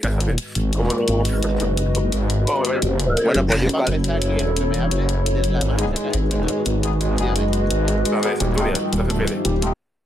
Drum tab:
HH |xxxxxxxx|xxxxxxxx|xxxxxxxx|xxxxxxxx|

HH |xxxxxxxx|xxxxxxxx|xxxxxxxx|